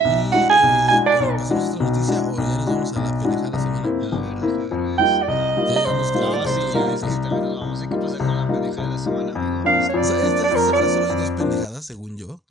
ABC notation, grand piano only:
X:1
M:4/4
L:1/8
Q:"Swing" 1/4=206
K:Emix
V:1 name="Grand piano"
B,,,2 [G,DEF] z B,,,2 [G,DEF] z | B,,,2 [G,DEF] z [B,,,B,,]2 [G,DEF] z | B,,,2 [G,DEF] z B,,,2 [G,DEF] z | =C,,2 [_B,=CE] z =G,,,2 [B,CE] z |
[K:Bb] [F,,F,]2 [G,B,EF] z C,,2 [G,B,EF] z | C,,2 [G,B,EF] z C,,2 [G,B,EF] z | C,,2 [G,B,EF] z C,,2 [G,B,EF] z | [C,,C,]2 [G,B,EF] z C,,2 [G,B,EF] z |
F,,2 [F,B,CD] z [F,,F,]2 [F,B,CD] z | [F,,F,]2 [F,B,CD] z F,,2 [F,B,CD] z |]